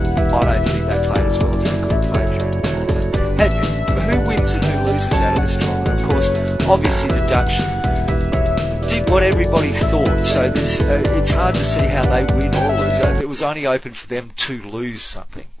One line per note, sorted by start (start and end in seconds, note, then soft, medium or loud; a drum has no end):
0.00 0.38 E1 medium
0.00 1.17 E3 medium
0.00 0.17 E4 medium
0.00 0.18 G4 medium
0.00 0.18 B4 medium
0.00 1.16 D5 medium
0.00 0.42 E5 loud
0.00 0.19 F#5 loud
0.00 1.18 A5 medium
0.05 closed hi-hat soft
0.05 shaker soft
0.16 0.36 E4 medium
0.16 0.37 G4 medium
0.16 0.36 B4 medium
0.16 0.42 E5 loud
0.16 0.37 F#5 medium
0.16 kick medium
0.16 closed hi-hat medium
0.16 shaker medium
0.29 closed hi-hat soft
0.29 shaker medium
0.42 1.12 E1 medium
0.42 0.61 E4 medium
0.42 0.61 G4 medium
0.42 0.61 B4 medium
0.42 0.61 E5 medium
0.42 0.94 E5 loud
0.42 kick medium
0.42 closed hi-hat medium
0.54 closed hi-hat soft
0.54 shaker soft
0.66 0.85 E4 medium
0.66 0.86 G4 medium
0.66 0.86 B4 medium
0.66 0.86 E5 medium
0.66 snare loud
0.66 closed hi-hat medium
0.66 shaker medium
0.79 shaker soft
0.90 1.10 E4 medium
0.90 1.10 G4 medium
0.90 1.10 B4 medium
0.90 1.93 D5 loud
0.90 1.10 F#5 medium
0.90 open hi-hat medium
1.03 closed hi-hat soft
1.03 shaker medium
1.15 1.86 F#1 loud
1.15 1.35 E4 medium
1.15 1.35 F#4 medium
1.15 1.35 A4 medium
1.15 1.35 D5 loud
1.15 kick loud
1.15 closed hi-hat medium
1.15 shaker medium
1.29 shaker soft
1.40 1.60 E4 medium
1.40 1.60 F#4 medium
1.40 1.60 A4 medium
1.40 1.60 D5 medium
1.40 kick medium
1.40 closed hi-hat medium
1.53 closed hi-hat soft
1.53 shaker soft
1.64 1.84 E4 medium
1.64 1.84 F#4 medium
1.64 1.84 A4 medium
1.64 1.85 D5 medium
1.64 snare loud
1.64 closed hi-hat medium
1.64 shaker medium
1.78 closed hi-hat soft
1.78 shaker soft
1.90 2.13 A1 medium
1.90 2.09 E4 medium
1.90 2.09 F#4 medium
1.90 2.10 A4 medium
1.90 2.10 D5 medium
1.90 2.90 E5 medium
1.90 kick medium
1.90 closed hi-hat medium
1.90 shaker soft
2.02 closed hi-hat soft
2.02 shaker medium
2.14 2.60 F#1 loud
2.14 2.34 E4 medium
2.14 2.34 F#4 medium
2.14 2.34 A4 medium
2.14 2.34 C#5 medium
2.14 kick medium
2.14 closed hi-hat medium
2.14 shaker medium
2.27 closed hi-hat soft
2.27 shaker medium
2.39 2.59 E4 medium
2.39 2.59 F#4 medium
2.39 2.59 A4 medium
2.39 2.59 D5 medium
2.39 closed hi-hat medium
2.52 closed hi-hat medium
2.52 shaker soft
2.63 2.87 E1 medium
2.63 2.83 E4 medium
2.63 2.83 F#4 medium
2.63 2.83 A4 medium
2.63 2.83 C#5 medium
2.63 snare loud
2.63 closed hi-hat medium
2.63 shaker medium
2.77 shaker soft
2.88 3.12 F#1 medium
2.88 3.07 E4 medium
2.88 3.08 F#4 medium
2.88 3.08 A4 medium
2.88 3.08 D5 medium
2.88 kick medium
2.88 open hi-hat medium
3.00 closed hi-hat soft
3.00 shaker medium
3.13 3.50 G1 loud
3.13 3.84 G2 medium
3.13 3.32 D4 medium
3.13 3.33 G4 medium
3.13 3.33 B4 medium
3.13 3.33 D5 loud
3.13 3.26 D5 medium
3.13 kick loud
3.13 closed hi-hat medium
3.13 shaker medium
3.25 shaker soft
3.38 3.57 D4 medium
3.38 3.57 G4 medium
3.38 3.57 B4 medium
3.38 3.58 D5 medium
3.38 4.16 E5 medium
3.38 kick medium
3.38 closed hi-hat medium
3.50 3.85 A1 medium
3.50 closed hi-hat soft
3.50 shaker soft
3.63 3.82 D4 medium
3.63 3.82 G4 medium
3.63 3.82 B4 medium
3.63 3.82 D5 medium
3.63 snare loud
3.63 closed hi-hat medium
3.63 shaker medium
3.76 closed hi-hat soft
3.76 shaker soft
3.87 4.34 G1 medium
3.87 4.07 D4 medium
3.87 4.07 G4 medium
3.87 4.07 B4 medium
3.87 4.07 D5 medium
3.87 kick medium
3.87 closed hi-hat medium
3.87 shaker soft
4.00 closed hi-hat soft
4.00 shaker soft
4.12 4.31 D4 medium
4.12 4.31 G4 medium
4.12 4.31 B4 medium
4.12 4.32 D5 loud
4.12 4.65 F#5 loud
4.12 kick medium
4.12 closed hi-hat medium
4.12 shaker medium
4.25 closed hi-hat soft
4.25 shaker medium
4.36 5.08 G1 medium
4.36 4.56 D4 medium
4.36 4.56 G4 medium
4.36 4.56 B4 medium
4.36 4.56 D5 medium
4.36 kick medium
4.36 closed hi-hat medium
4.50 closed hi-hat medium
4.50 shaker soft
4.62 4.81 D4 medium
4.62 4.81 G4 medium
4.62 4.81 B4 medium
4.62 4.81 E5 medium
4.62 5.12 G5 loud
4.62 snare loud
4.62 closed hi-hat medium
4.62 shaker medium
4.75 shaker soft
4.87 5.06 D4 medium
4.87 5.06 G4 medium
4.87 5.06 B4 medium
4.87 5.06 D5 medium
4.87 open hi-hat medium
4.98 closed hi-hat soft
4.98 shaker medium
5.11 5.82 F#1 loud
5.11 5.31 C#4 medium
5.11 5.31 F#4 medium
5.11 5.31 A4 medium
5.11 5.31 C#5 loud
5.11 5.40 A5 loud
5.11 kick loud
5.11 closed hi-hat medium
5.11 shaker medium
5.24 closed hi-hat soft
5.24 shaker soft
5.35 5.55 C#4 medium
5.35 5.55 F#4 medium
5.35 5.56 A4 medium
5.35 5.56 C#5 medium
5.35 5.86 F#5 loud
5.35 kick medium
5.35 closed hi-hat medium
5.35 shaker medium
5.49 closed hi-hat soft
5.49 shaker soft
5.61 5.80 C#4 medium
5.61 5.80 F#4 medium
5.61 5.80 A4 medium
5.61 5.80 C#5 medium
5.61 snare loud
5.61 closed hi-hat medium
5.61 shaker medium
5.74 shaker soft
5.86 6.09 A1 medium
5.86 6.05 C#4 medium
5.86 6.05 F#4 medium
5.86 6.05 A4 medium
5.86 6.05 C#5 medium
5.86 6.09 F#5 medium
5.86 kick medium
5.86 closed hi-hat medium
5.86 shaker soft
5.98 snare soft
5.98 closed hi-hat soft
5.98 shaker soft
6.10 6.56 F#1 medium
6.10 6.29 C#4 medium
6.10 6.29 F#4 medium
6.10 6.29 A4 medium
6.10 6.30 B4 loud
6.10 6.81 C#5 medium
6.10 kick medium
6.10 closed hi-hat medium
6.10 shaker medium
6.23 closed hi-hat soft
6.23 shaker medium
6.34 6.54 C#4 medium
6.34 6.54 F#4 medium
6.34 6.54 A4 medium
6.34 6.54 E5 medium
6.34 closed hi-hat medium
6.34 shaker medium
6.48 closed hi-hat medium
6.48 shaker soft
6.59 6.84 E1 medium
6.59 6.79 C#4 medium
6.59 6.79 F#4 medium
6.59 6.79 A4 medium
6.59 6.79 E5 medium
6.59 snare loud
6.59 closed hi-hat medium
6.59 shaker medium
6.73 closed hi-hat soft
6.73 shaker soft
6.83 7.07 F#1 medium
6.83 7.03 C#4 medium
6.83 7.03 F#4 medium
6.83 7.04 A4 medium
6.83 7.04 C#5 medium
6.83 kick medium
6.83 open hi-hat medium
6.83 shaker soft
6.95 closed hi-hat soft
6.95 shaker medium
7.09 7.44 E1 loud
7.09 7.79 E3 medium
7.09 7.28 E4 medium
7.09 7.28 G4 medium
7.09 7.28 B4 medium
7.09 7.29 E5 loud
7.09 7.33 E5 loud
7.09 kick loud
7.09 closed hi-hat medium
7.09 shaker medium
7.21 shaker soft
7.34 7.53 E4 medium
7.34 7.53 G4 medium
7.34 7.53 B4 medium
7.34 7.54 E5 medium
7.34 8.10 F#5 loud
7.34 kick medium
7.34 closed hi-hat medium
7.46 7.81 F#1 medium
7.46 closed hi-hat soft
7.46 shaker medium
7.59 7.78 E4 medium
7.59 7.78 G4 medium
7.59 7.78 B4 medium
7.59 7.78 F#5 medium
7.59 snare loud
7.59 closed hi-hat medium
7.59 shaker medium
7.71 closed hi-hat soft
7.71 shaker soft
7.84 8.30 E1 medium
7.84 8.03 E4 medium
7.84 8.03 G4 medium
7.84 8.03 B4 medium
7.84 8.03 E5 medium
7.84 kick medium
7.84 closed hi-hat medium
7.84 shaker medium
7.96 closed hi-hat soft
7.96 shaker soft
8.08 8.27 E4 medium
8.08 8.27 G4 medium
8.08 8.27 B4 medium
8.08 8.32 E5 loud
8.08 8.28 E5 loud
8.08 kick medium
8.08 closed hi-hat medium
8.08 shaker medium
8.20 closed hi-hat soft
8.20 shaker medium
8.32 9.04 E1 medium
8.32 8.52 E4 medium
8.32 8.52 G4 medium
8.32 8.52 B4 medium
8.32 8.52 C#5 medium
8.32 8.84 E5 loud
8.32 kick medium
8.32 closed hi-hat medium
8.46 closed hi-hat soft
8.46 shaker soft
8.57 8.77 E4 medium
8.57 8.77 G4 medium
8.57 8.77 B4 medium
8.57 8.77 E5 medium
8.57 snare loud
8.57 closed hi-hat medium
8.57 shaker medium
8.71 shaker soft
8.82 9.01 E4 medium
8.82 9.02 G4 medium
8.82 9.02 B4 medium
8.82 9.81 D5 loud
8.82 9.02 E5 medium
8.82 open hi-hat medium
8.94 closed hi-hat soft
8.94 shaker soft
9.06 9.78 F#1 medium
9.06 9.26 E4 medium
9.06 9.26 F#4 medium
9.06 9.26 A4 medium
9.06 9.26 D5 loud
9.06 kick medium
9.06 closed hi-hat medium
9.06 shaker medium
9.19 shaker soft
9.31 9.51 E4 medium
9.31 9.51 F#4 medium
9.31 9.51 A4 medium
9.31 9.51 D5 medium
9.31 kick medium
9.31 closed hi-hat medium
9.44 closed hi-hat soft
9.44 shaker soft
9.55 9.75 E4 medium
9.55 9.75 F#4 medium
9.55 9.76 A4 medium
9.55 9.76 D5 medium
9.55 snare loud
9.55 closed hi-hat medium
9.55 shaker medium
9.69 closed hi-hat soft
9.69 shaker soft
9.81 10.04 A1 medium
9.81 10.00 E4 medium
9.81 10.00 F#4 medium
9.81 10.00 A4 medium
9.81 10.01 D5 medium
9.81 10.77 E5 medium
9.81 kick medium
9.81 closed hi-hat medium
9.81 shaker soft
9.93 closed hi-hat soft
9.93 shaker medium
10.05 10.52 F#1 medium
10.05 10.25 E4 medium
10.05 10.25 F#4 medium
10.05 10.25 A4 medium
10.05 10.25 B4 loud
10.05 kick medium
10.05 closed hi-hat medium
10.05 shaker medium
10.18 closed hi-hat soft
10.18 shaker medium
10.30 10.50 E4 medium
10.30 10.50 F#4 medium
10.30 10.50 A4 medium
10.30 10.50 D5 medium
10.30 closed hi-hat medium
10.43 closed hi-hat soft
10.43 shaker soft
10.55 10.79 E1 medium
10.55 10.74 E4 medium
10.55 10.75 F#4 medium
10.55 10.75 A4 medium
10.55 10.75 D5 medium
10.55 snare loud
10.55 closed hi-hat medium
10.55 shaker medium
10.68 shaker soft
10.79 11.03 F#1 medium
10.79 10.99 E4 medium
10.79 10.99 F#4 medium
10.79 11.00 A4 medium
10.79 10.99 B4 medium
10.79 kick medium
10.79 open hi-hat medium
10.91 closed hi-hat soft
10.91 shaker medium
11.04 11.40 G1 loud
11.04 11.75 G2 medium
11.04 11.24 D4 medium
11.04 11.24 G4 medium
11.04 11.24 B4 medium
11.04 11.24 D5 loud
11.04 11.29 D5 medium
11.04 kick loud
11.04 closed hi-hat medium
11.04 shaker medium
11.17 shaker soft
11.29 11.49 D4 medium
11.29 11.49 G4 medium
11.29 11.49 B4 medium
11.29 11.49 D5 medium
11.29 12.07 E5 medium
11.29 kick medium
11.29 closed hi-hat medium
11.42 11.79 A1 medium
11.42 closed hi-hat soft
11.42 shaker soft
11.53 11.73 D4 medium
11.53 11.73 G4 medium
11.53 11.73 B4 medium
11.53 11.74 D5 medium
11.53 snare loud
11.53 closed hi-hat medium
11.53 shaker medium
11.67 closed hi-hat soft
11.67 shaker soft
11.79 12.25 G1 medium
11.79 11.98 D4 medium
11.79 11.98 G4 medium
11.79 11.99 B4 medium
11.79 11.99 E5 medium
11.79 kick medium
11.79 closed hi-hat medium
11.79 shaker soft
11.91 closed hi-hat soft
11.91 shaker medium
12.03 12.23 D4 medium
12.03 12.23 G4 medium
12.03 12.23 B4 medium
12.03 12.24 D5 loud
12.03 12.54 F#5 loud
12.03 kick medium
12.03 closed hi-hat medium
12.03 shaker medium
12.16 closed hi-hat soft
12.16 shaker medium
12.28 12.99 G1 medium
12.28 12.48 D4 medium
12.28 12.48 G4 medium
12.28 12.48 B4 medium
12.28 12.48 D5 medium
12.28 kick medium
12.28 closed hi-hat medium
12.41 closed hi-hat soft
12.41 shaker soft
12.53 12.73 D4 medium
12.53 12.73 G4 medium
12.53 12.73 B4 medium
12.53 12.73 C#5 medium
12.53 12.66 G5 loud
12.53 snare loud
12.53 closed hi-hat medium
12.53 shaker medium
12.66 13.08 E5 loud
12.66 shaker soft
12.78 12.98 D4 medium
12.78 12.98 G4 medium
12.78 12.98 B4 medium
12.78 12.98 D5 medium
12.78 open hi-hat medium
12.89 closed hi-hat soft
12.89 shaker medium
13.03 13.21 F#1 loud
13.03 13.21 C#4 medium
13.03 13.21 F#4 medium
13.03 13.21 A4 medium
13.03 13.21 C#5 loud
13.03 13.21 F#5 loud
13.03 kick loud
13.03 closed hi-hat medium
13.03 shaker medium
13.15 closed hi-hat soft
13.15 shaker soft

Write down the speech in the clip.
I don't think they played as well as they could have played during the tournament. Who wins and who loses out of this tournament? Of course, obviously the Dutch did what everybody thought. So there's, uh, it's hard to see how they win or lose. Uh, It was only open for them to lose something.